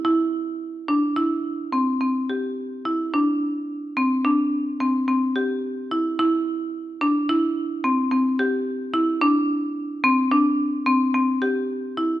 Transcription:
X:1
M:11/8
L:1/8
Q:1/4=108
K:C
V:1 name="Marimba"
E2 z D E2 C C G2 E | D2 z C D2 C C G2 E | E2 z D E2 C C G2 E | D2 z C D2 C C G2 E |]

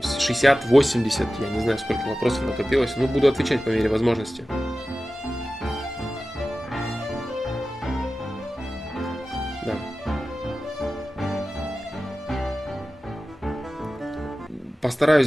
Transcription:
X:1
M:3/4
L:1/16
Q:1/4=162
K:F
V:1 name="Violin section"
d3 f3 g4 a2 | d3 f3 g4 b2 | c3 e3 f2 e2 g2 | f8 z4 |
c3 e3 f4 a2 | g2 f4 e2 d3 z | f3 d3 c4 A2 | B2 c4 d2 e3 z |
c3 g3 f2 e3 d | c2 c4 d4 z2 | d3 e3 f e d4- | d8 z4 |
[K:Dm] z12 |]
V:2 name="String section"
z12 | z12 | z12 | z12 |
[A,CF]2 z2 [A,CF]2 z2 [A,CF]2 z2 | [A,DF]2 z2 [A,DF]2 z2 [A,DF]2 z2 | [B,DF]2 z2 [B,DF]2 z2 [B,DF]2 z2 | [CDE]2 z2 [CDE]2 z2 [CDE]2 z2 |
[A,CF]2 z2 [A,CF]2 z2 [A,CF]2 z2 | [CDF]2 z2 [CDF]2 z2 [CDF]2 z2 | [B,DG]2 z2 [B,DG]2 z2 [B,DG]2 z2 | [CEG]2 z2 [CEG]2 z2 [A,^CG]2 z2 |
[K:Dm] z12 |]
V:3 name="Bandoneon"
z12 | z12 | z12 | z12 |
z12 | z12 | z12 | z12 |
z12 | z12 | z12 | z8 z2 [E,E]2 |
[K:Dm] [D,D]2 [E,E]4 [D,D]4 [F,F]2 |]
V:4 name="Upright piano" clef=bass
[D,,D,A,CF]2 z2 [A,,,A,,D,A,CF]2 z2 [D,,D,A,CF]2 z2 | [D,,D,G,B,G]2 z2 [D,,D,G,B,G]2 z2 [D,,D,G,B,G]2 z2 | [C,,C,F,A,F]2 z2 [C,,C,F,A,F]2 z2 [C,,C,E,G,E]2 z2 | [F,,C,F,A,F]2 z2 [C,,C,F,A,F]2 z2 [F,,C,F,A,F]2 z2 |
[C,,C,F,A,F]2 z2 [F,,C,F,A,F]2 z2 [C,,C,F,A,F]2 z2 | [D,,D,F,A,F]2 z2 [A,,,A,,D,F,A,F]2 z2 [D,,D,F,A,F]2 z/2 G,,,/2 _A,,,/2 =A,,,/2 | [B,,,B,,D,F,B,F]2 z2 [F,,,F,,D,F,B,F]2 z2 [B,,,B,,D,F,B,F]2 z2 | [C,,C,D,G,CE]2 z2 [G,,,G,,D,G,CE]2 z2 [C,,C,D,G,CE]2 z/2 D,,/2 _E,,/2 =E,,/2 |
[F,,C,F,A,F]2 z2 [C,,C,F,A,F]2 z2 [F,,C,F,A,F]2 z2 | [D,,D,A,CF]2 z2 [A,,,A,,D,A,CF]2 z2 [D,,D,A,CF]2 z2 | [G,,,G,,D,G,B,G]2 z2 [D,,D,G,B,G]2 z2 [G,,,G,,D,G,B,G]2 z2 | [C,,C,E,G,CG]2 z2 [G,,,G,,E,G,CG]2 z2 [A,,,A,,E,A,^CG]2 z2 |
[K:Dm] [D,,D,F,A,DA]2 z2 [A,,,A,,F,A,DA]2 z2 [D,,D,F,A,DA]2 z2 |]
V:5 name="Double bass" clef=bass
D,,2 z2 A,,,2 z2 D,,2 z2 | D,,2 z2 D,,2 z2 D,,2 z2 | C,,2 z2 C,,2 z2 C,,2 z2 | F,,2 z2 C,,2 z2 F,,2 z2 |
C,,2 z2 F,,2 z2 C,,2 z2 | D,,2 z2 A,,,2 z2 D,,2 _A,,,2 | B,,,2 z2 F,,,2 z2 B,,,2 z2 | C,,2 z2 G,,,2 z2 C,,2 _E,,2 |
F,,2 z2 C,,2 z2 F,,2 z2 | D,,2 z2 A,,,2 z2 D,,2 z2 | G,,,2 z2 D,,2 z2 G,,,2 z2 | C,,2 z2 G,,,2 z2 A,,,2 z2 |
[K:Dm] D,,2 z2 A,,,2 z2 D,,2 z2 |]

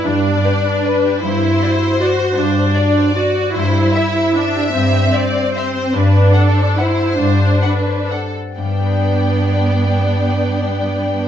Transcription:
X:1
M:3/4
L:1/8
Q:1/4=146
K:G
V:1 name="Violin section"
z2 B2 B2 | z2 d2 d2 | z2 d2 d2 | z2 e2 e2 |
z2 e2 e2 | z2 f2 f2 | z2 f2 f2 | g6- |
g6 |]
V:2 name="Violin section"
d4 B2 | c6- | c2 d4 | c2 e2 e2- |
e2 d2 c2 | B2 A2 c2- | c2 B2 A z | [Dd]6- |
[Dd]6 |]
V:3 name="Harp"
[G,,B,DGBd] B, G B d G | G,, C F c d F | G,, C F c d F | G,, C G c e G |
G,, C G c e G | G,, C A c f A | G,, C A c f A | [G,,G,DGBg]6- |
[G,,G,DGBg]6 |]
V:4 name="Viola section"
D6 | E4 F2 | D4 F2 | E4 D2 |
C6 | D4 E2 | D4 z2 | B,6- |
B,6 |]
V:5 name="Cello section" clef=bass
G,,2 z4 | G,,2 z4 | G,,2 z4 | G,,2 z4 |
G,,2 z4 | G,,2 z4 | G,,2 z4 | G,,6- |
G,,6 |]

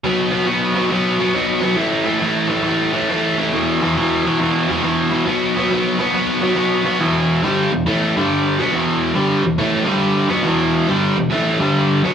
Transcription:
X:1
M:4/4
L:1/8
Q:"Swing" 1/4=138
K:Bphr
V:1 name="Overdriven electric guitar" clef=bass
[B,,F,B,] [B,,F,B,] [B,,F,B,] [B,,F,B,] [B,,F,B,] [B,,F,B,] [B,,F,B,] [B,,F,B,] | [A,,E,A,] [A,,E,A,] [A,,E,A,] [A,,E,A,] [A,,E,A,] [A,,E,A,] [A,,E,A,] [A,,E,A,] | [E,,B,,E,] [E,,B,,E,] [E,,B,,E,] [E,,B,,E,] [E,,B,,E,] [E,,B,,E,] [E,,B,,E,] [E,,B,,E,] | [B,,F,B,] [B,,F,B,] [B,,F,B,] [B,,F,B,] [B,,F,B,] [B,,F,B,] [B,,F,B,] [B,,F,B,] |
[K:Em] [E,,B,,E,]2 [G,,D,G,] [E,,B,,] [A,,E,A,] [G,,D,G,]2 [B,,F,B,] | [E,,B,,E,]2 [G,,D,G,] [E,,B,,] [A,,E,A,] [G,,D,G,]2 [B,,F,B,] | [E,,B,,E,]2 [G,,D,G,] [E,,B,,] [A,,E,A,] [G,,D,G,]2 [B,,F,B,] |]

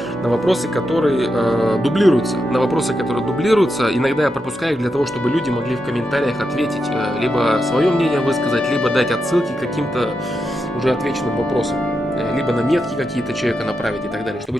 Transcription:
X:1
M:12/8
L:1/16
Q:3/8=50
K:Bm
V:1 name="Cornet"
B4 A2 G4 F2 G4 A2 B4 c z | [K:Glyd] B4 c2 d4 f2 e4 d6 c2 | B4 c2 d4 ^e2 =e4 d6 ^e ^G |]
V:2 name="Flugelhorn"
D16- D6 z2 | [K:Glyd] D24 | D16- D6 z2 |]
V:3 name="Euphonium" clef=bass
F,16- F,6 z2 | [K:Glyd] F,24 | ^E,16- E,6 z2 |]
V:4 name="Trombone" clef=bass
E,6 D,16 z2 | [K:Glyd] D,24 | D,16- D,6 z2 |]
V:5 name="Tuba" clef=bass
B,,,16- B,,,6 z2 | [K:Glyd] G,,,24 | ^G,,,16- G,,,6 z2 |]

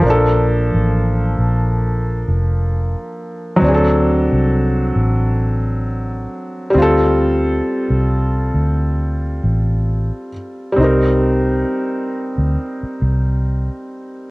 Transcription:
X:1
M:4/4
L:1/16
Q:"Swing 16ths" 1/4=67
K:Cdor
V:1 name="Felt piano"
[F,B,DA]16 | [^F,CD_A=A]12- [F,CD_A=A]2 [G,C=FA]2- | [G,CFA]12- [G,CFA]2 z2 | [G,CEB]16 |]
V:2 name="Fingered electric bass" clef=bass
B,,,3 A,,,3 B,,,4 F,,,3 z3 | D,,3 C,,3 A,,,6 z2 D,,2- | D,,2 z C,,3 D,,4 A,,,3 z3 | C,,4 z3 D,, z2 C,,3 z3 |]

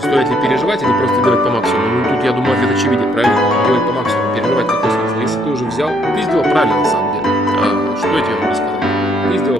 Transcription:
X:1
M:4/4
L:1/8
Q:"Swing" 1/4=150
K:D
V:1 name="Grand piano"
(3[Ff] [Aa] [Bb] [Aa]2 [Bb] [Bb] [dd']2 | [Aa]2 [Ff]4- [Ff] z | (3[^G^g] [Bb] [cc'] [Bb]2 [cc']2 [Bb] [dd'] | [Aa]4- [Aa] [Gg] [Ff] [Ee] |
(3[Ff] [Aa] [Bb] [Aa]2 [Bb] [Bb] [dd']2 | [Aa]2 [Ff]4- [Ff] z |]
V:2 name="Grand piano"
D,2 [F,A,D]2 [G,,B,]2 [G,B,D]2 | F,,2 [A,D]2 [G,,B,]2 [G,B,D]2 | [^G,,B,]2 [^E,D]2 G,,2 [E,D]2 | [A,,C]2 [E,A,C]2 E,,2 [_E,,_E,]2 |
D,2 [F,A,D]2 [G,,B,]2 [G,B,D]2 | F,,2 [A,D]2 [G,,B,]2 [G,B,D]2 |]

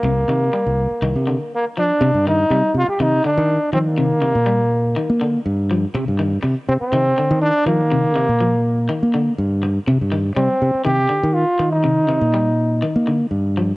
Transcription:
X:1
M:4/4
L:1/16
Q:"Swing 16ths" 1/4=122
K:Cm
V:1 name="Trombone"
B,12 B,2 D2- | D2 E4 F G E2 D4 C B,- | B,8- B,3 z4 z | z6 C C4- C D2 B,2- |
B,8- B,2 z6 | z4 C4 G4 F3 E- | E8- E3 z4 z |]
V:2 name="Clean electric guitar" clef=bass
C,2 E,2 G,2 z2 E,2 D,2 z2 F,2 | C,2 E,2 G,2 z2 E,2 D,2 z2 F,2 | C,2 E,2 G,2 z2 E,2 D,2 z2 F,2 | C,2 E,2 z4 E,2 D,2 z2 F,2 |
C,2 E,2 F,2 z2 E,2 D,2 z4 | C,2 E,2 G,2 z2 E,2 D,2 z2 E,2 | C,2 E,2 G,2 z2 E,2 D,2 z2 F,2 |]
V:3 name="Fingered electric bass" clef=bass
C,,2 C,2 z C,,2 z C,, C,2 z4 z | C, G,,3 C, z C, z C,2 z E,2 z E,2- | E,2 C, B,,6 B,3 G,,4 | C, G,,3 C, z C, z C,2 z E,2 z E,2- |
E,2 C, B,,6 B,3 G,,4 | C, G,,3 C, z C, z C,2 z E,2 z E,2- | E,2 C, B,,6 B,3 G,,4 |]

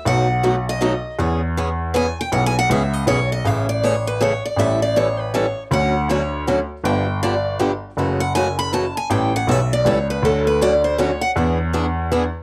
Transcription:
X:1
M:3/4
L:1/16
Q:"Swing" 1/4=159
K:E
V:1 name="Steel-string acoustic guitar"
f6 d6 | z8 g2 =g2 | (3f2 g2 f2 e2 d2 c2 d2 | [K:A] e2 d2 c2 B2 c2 d2 |
e2 d2 c2 B2 c3 z | f4 c4 z4 | =g4 d4 z4 | z2 f2 g2 b2 a2 g2 |
=g2 f2 e2 d2 c2 B2 | A2 B2 d2 =c2 ^c2 f2 | z12 |]
V:2 name="Steel-string acoustic guitar"
[B,,F,A,DF]2 z2 [B,,F,A,DF] z3 [B,,F,A,DF] z3 | [E,B,CG]2 z2 [E,B,CG] z3 [E,B,CG] z3 | [E,B,CG]2 z2 [E,B,CG] z3 [E,B,CG] z3 | [K:A] [C,E,A,CG]2 z2 [C,E,A,CG] z3 [C,E,A,CG] z3 |
[E,=G,CEA]2 z2 [E,G,CEA] z3 [E,G,CEA] z3 | [D,F,A,CF]2 z2 [D,F,A,CF] z3 [D,F,A,CF] z3 | [D,=F,B,D=G]2 z2 [D,F,B,DG] z3 [D,F,B,DG] z3 | [C,E,A,CF]2 z2 [C,E,A,CF] z3 [C,E,A,CF] z3 |
[E,=G,CEA]2 z2 [E,G,CEA] z3 [E,G,CEA] z3 | [D,F,A,CF]2 z2 [D,F,A,CF] z3 [D,F,A,CF] z3 | [E,B,DG]2 z2 [E,B,DG] z3 [E,B,DG] z3 |]
V:3 name="Grand piano" clef=bass
B,,,12 | E,,12 | B,,,4 C,,4 B,,,4 | [K:A] A,,,12 |
A,,,12 | D,,12 | =G,,,12 | F,,,12 |
A,,,4 B,,,4 C,,4 | D,,12 | E,,12 |]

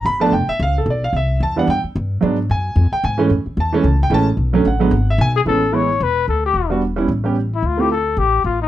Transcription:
X:1
M:4/4
L:1/8
Q:"Swing" 1/4=222
K:A
V:1 name="Trumpet"
z8 | z8 | z8 | z8 |
z6 z G | A2 c2 B2 A =G- | =G z6 E | =F =G A2 G2 F ^D |]
V:2 name="Grand piano"
b a =g e =f A d f | e2 a f =g z3 | z2 g3 =g ^g z | z2 a3 =g a z |
z2 f3 e g z | z8 | z8 | z8 |]
V:3 name="Grand piano"
z [=F,A,B,D] z6 | z3 [E,=G,B,D] z4 | [F,G,B,D] z6 [E,G,A,C] | z3 [E,G,A,C] z2 [E,G,A,C] z |
z [D,F,A,C] z [D,F,G,B,] z4 | [E,G,B,C] z [E,G,B,E] z4 z | z [=G,B,DF] z [G,B,CE] z [G,B,C=G] z2 | z [A,=CE=F] z6 |]
V:4 name="Upright bass" clef=bass
=G,,,2 =F,,, z C,,2 B,,,2 | =C,,2 E,,2 F,, z =G,,2 | G,,2 F,,2 ^E,, z G,,2 | F,, z E,,2 C,,2 A,,,2 |
B,,,2 A,,,2 G,,,2 B,,,2 | A,,,4 E,,,2 D,,2 | E,,,4 A,,,4 | D,,4 A,,,2 A,,,2 |]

